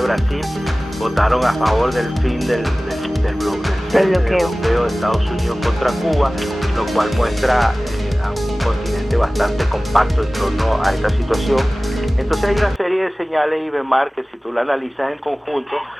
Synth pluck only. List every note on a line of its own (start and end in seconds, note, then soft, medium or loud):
0.06 0.14 G3 medium
0.18 0.27 G3 medium
0.31 0.36 G3 medium
0.43 0.48 G4 loud
0.55 0.64 G3 loud
0.68 0.76 C4 medium
0.80 0.85 G3 medium
0.92 1.01 G3 medium
1.05 1.13 G3 medium
1.17 1.26 D#4 loud
1.30 1.35 G4 medium
1.42 1.51 G3 loud
1.55 1.63 D#4 medium
1.67 1.76 C4 medium
1.79 1.88 G4 medium
1.92 2.00 G3 medium
2.04 2.13 G3 medium
2.16 2.25 D#4 loud
2.29 2.37 C#4 medium
2.41 2.50 G3 loud
2.54 2.62 D#4 medium
2.66 2.75 C4 medium
2.79 2.90 G3 medium
2.91 2.99 D#4 medium
3.03 3.12 G3 medium
3.16 3.24 G#3 loud
3.28 3.37 D#4 medium
3.40 3.49 G#3 loud
3.53 3.61 G#3 loud
3.78 3.83 G#3 medium
3.90 3.99 G#3 medium
4.03 4.11 G#3 loud
4.15 4.23 G#3 medium
4.27 4.32 G#3 medium
4.40 4.45 G#4 loud
4.52 4.61 G#3 loud
4.64 4.73 C4 medium
4.77 4.82 G#3 medium
4.89 4.98 G#3 medium
5.02 5.10 G#3 medium
5.14 5.23 D#4 loud
5.27 5.32 G#4 medium
5.39 5.47 G#3 loud
5.51 5.60 D#4 medium
5.63 5.72 C4 medium
5.76 5.84 G#4 medium
5.88 5.97 G#3 medium
6.01 6.09 G#3 medium
6.13 6.22 D#4 loud
6.26 6.34 C4 medium
6.38 6.50 G#3 loud
6.51 6.59 G#4 medium
6.63 6.71 G3 loud
6.75 6.80 C4 loud
6.88 6.96 D#4 loud
7.00 7.09 C4 loud
7.12 7.21 G#3 loud
7.25 7.33 D#4 medium
7.37 7.46 G#3 loud
7.50 7.58 G#3 loud
7.75 7.80 G#3 medium
7.87 7.95 G#3 medium
7.99 8.08 G#3 loud
8.11 8.20 G#3 medium
8.24 8.29 G#3 medium
8.36 8.42 G#4 loud
8.49 8.57 G#3 loud
8.61 8.70 C4 medium
8.74 8.79 G#3 medium
8.86 8.95 G#3 medium
8.99 9.07 G#3 medium
9.11 9.19 D#4 medium
9.23 9.28 G#4 medium
9.36 9.44 G#3 loud
9.48 9.57 D#4 medium
9.60 9.69 C4 medium
9.73 9.81 G#4 medium
9.85 9.94 G#3 medium
9.98 10.06 G#3 medium
10.10 10.19 D#4 loud
10.23 10.31 C4 medium
10.35 10.43 G#3 loud
10.47 10.56 D#4 medium
10.60 10.68 C4 medium
10.72 10.84 G#3 medium
10.84 10.93 D#4 loud
10.97 11.05 G#3 medium
11.09 11.18 G#3 loud
11.22 11.30 D#4 medium
11.34 11.42 G#3 loud
11.46 11.55 G#3 loud
11.59 11.70 G#3 medium
11.71 11.76 G#3 medium
11.83 11.92 G#3 medium
11.96 12.04 G#3 loud
12.08 12.17 G#3 medium
12.21 12.26 G#3 medium
12.33 12.38 G#4 loud
12.46 12.54 G#3 loud
12.58 12.66 C4 medium
12.70 12.75 G#3 medium